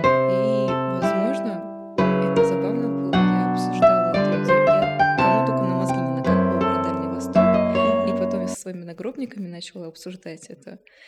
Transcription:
0.04 C3 C5
0.68 A4
1.02 G3 E4 G4
1.98 C#3 F#3 E4 B4
2.37 A#4
3.13 B2 F#3 D4 F#5
3.82 E5
4.14 D3 G3 F4 D5
4.32 B4
4.48 C5
4.67 E5
4.82 F5
4.99 G5
5.18 C3 B3 E4 A5
5.89 G5
6.24 F#2 C4 E4 B4
6.61 A4
7.35 F#2 A#3 E4 E5
7.54 D#5
7.75 C#5

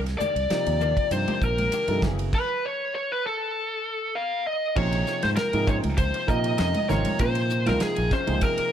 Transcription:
Already playing: C2
0.06 muted clean electric guitar stroke, snare, ride
0.18 D#3 A#3 D4 G4 D5, hi-hat pedal, high conga, low conga
0.36 C2, muted clean electric guitar stroke, ride
0.50 C3 F3 A#3 D#4 G4, snare, hi-hat pedal, ride
0.66 D#2, muted clean electric guitar stroke, ride
0.81 D#3 A#3 D4 G4, hi-hat pedal, low conga
0.97 muted clean electric guitar stroke, kick, ride
1.11 G2 C3 F3 A#3 D#4 G4 C5, muted clean electric guitar stroke, hi-hat pedal, ride
1.28 D#3 A#3 D4 G4, muted fingered electric bass stroke, ride, high conga
1.42 A#1 A#4, muted clean electric guitar stroke, kick, hi-hat pedal
1.58 ride, high conga
1.72 D#3 A#3 D4 G4, hi-hat pedal, ride
1.88 G2 C3 F3 A#3 D#4 A4, muted clean electric guitar stroke, ride
2.02 F#1 C#3 E3 F#3 A3 B3 C#4 E4 G#4, kick, snare, hi-hat pedal, low conga
2.19 muted clean electric guitar stroke, ride
2.33 B4, kick, crash
2.65 C#5
2.95 C#5
3.12 B4
3.27 A4
4.15 F5
4.47 D#5
4.75 A#1 C3 F3 A#3 C#4 D#4 G#4 C5 C#5, kick, crash
4.92 ride
5.07 muted clean electric guitar stroke, snare, hi-hat pedal
5.22 G#2 D#4 G#4 C5, snare, ride, high conga
5.36 A#4, muted clean electric guitar stroke, snare, hi-hat pedal, ride
5.53 G#2 C3 F3 A#3 D#4 G#4, muted clean electric guitar stroke, ride
5.67 C#4 D#4 G#4 C5 C#5, kick, hi-hat pedal, low conga
5.84 C#2, muted clean electric guitar stroke, ride, high conga
5.98 C5, kick, hi-hat pedal, ride
6.14 muted clean electric guitar stroke, ride
6.27 A#2 C3 F3 A#3 D#4 A#4 D#5, muted clean electric guitar stroke, kick, hi-hat pedal
6.44 muted clean electric guitar stroke, ride
6.58 F2 C#4 D#4 G#4 C5 D#5, snare, hi-hat pedal, ride
6.74 muted clean electric guitar stroke, ride, high conga
6.89 G#1 C3 F3 A#3 C#4 D#4 G#4 A#4 C5 C#5, snare, hi-hat pedal, high conga, low conga
7.05 muted fingered electric bass stroke, ride, high conga
7.19 A#2 C#4 D#4 G#4 C5, kick, hi-hat pedal, ride
7.35 ride
7.50 muted clean electric guitar stroke, hi-hat pedal
7.66 C#2 C3 F3 A#3 D#4 F4 G#4 A#4 C5, snare, ride, high conga
7.80 G#4, muted clean electric guitar stroke, snare, hi-hat pedal, ride
7.96 A#1, muted clean electric guitar stroke, ride
8.11 C#4 D#4 G#4 C5, kick, snare, hi-hat pedal
8.27 C#2 C3 F3 A#3 D#4 G#4, muted clean electric guitar stroke, ride, high conga
8.41 A#4, kick, hi-hat pedal, ride
8.58 muted clean electric guitar stroke, muted fingered electric bass stroke, ride

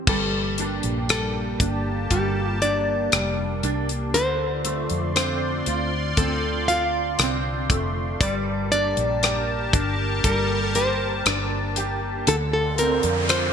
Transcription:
0.07 G1 G2 G3 A#3 G4 A4 A5, kick, crash
0.58 A#3 D4, closed hi-hat
0.83 A#1, closed hi-hat
1.09 G3 D4 A4, cross-stick, closed hi-hat
1.60 G1 A#3 D4, kick, closed hi-hat
2.10 G1 G3 G4 A4, kick, closed hi-hat
2.62 A#3 D4 D5, closed hi-hat
3.12 F1 G3 D4, cross-stick, closed hi-hat
3.63 C2 A#3 D4, closed hi-hat
3.89 closed hi-hat
4.14 D2 D3 F4 C5 D5 C6, closed hi-hat
4.65 A3 C4, closed hi-hat
4.90 F2, closed hi-hat
5.16 C4 D4 C5, cross-stick, closed hi-hat
5.66 D2 C4 F4, closed hi-hat
6.17 D2 C4 A4, kick, closed hi-hat
6.68 C4 F4 F5, closed hi-hat
7.19 C2 C4 D4, cross-stick, closed hi-hat
7.70 F1 A3 C4, kick, closed hi-hat
8.21 G1 G2 G3 G4 A#4 D5 A5, kick, closed hi-hat
8.72 A#3 D4 D5, closed hi-hat
8.97 A#1, closed hi-hat
9.23 D4 G4, cross-stick, closed hi-hat
9.73 G1 A#3 D4, kick, closed hi-hat
10.24 G1 G3 A#4, kick, closed hi-hat
10.63 A4
10.75 A#3 G4 C5, closed hi-hat
11.26 G1 D4, cross-stick, closed hi-hat
11.76 A#3 G4, closed hi-hat
12.27 D2 D3 F4 A4 D5 C6, closed hi-hat, noise sweep
12.53 A4
12.78 C4 A#4, closed hi-hat
13.03 F2, closed hi-hat
13.29 D4 F4 C5, cross-stick, closed hi-hat

